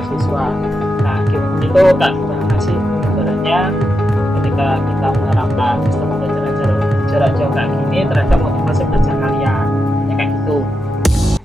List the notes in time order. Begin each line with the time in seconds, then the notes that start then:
Already playing: G#3 B3 B4 D#5
0.06 D#3 G#4
0.20 mid tom
0.28 G#3
0.46 G#3
0.63 G#4
0.81 G#4
0.99 G#2, mid tom
1.17 G#4
1.27 mid tom
1.34 C#4
1.52 D#3
1.62 mid tom
1.70 B3
1.87 G#3
2.05 G#4
2.22 G#3
2.40 G#2
2.50 mid tom
2.58 G#3
2.68 mid tom
2.76 B3
2.93 D#3
3.03 mid tom
3.11 G#3 C#5
3.28 G#3
3.45 G#4
3.63 G#4
3.81 G#2, mid tom
3.99 G#4
4.09 mid tom
4.16 C#4
4.34 D#3
4.44 mid tom
4.52 B3
4.69 G#3
4.87 G#4
5.05 G#3
5.15 mid tom
5.22 G#2
5.33 mid tom
5.40 G#3 C#4
5.50 mid tom
5.58 B3
5.75 D#3
5.84 E5, mid tom
5.94 G#3
6.04 G#5
6.11 G#3
6.29 G#4
6.46 G#4
6.64 G#2, mid tom
6.81 G#4
6.91 mid tom
6.99 C#4
7.17 D#3
7.27 mid tom
7.34 B3
7.52 G#3
7.69 G#4
7.87 G#3
8.05 G#2
8.15 mid tom
8.22 G#3
8.33 mid tom
8.40 B3
8.58 D#3
8.68 mid tom
8.75 G#3
8.93 G#3
9.10 G#4
9.28 G#4
9.46 G#2, mid tom
11.05 G#1, kick, closed hi-hat, crash, sub drop
11.15 mid tom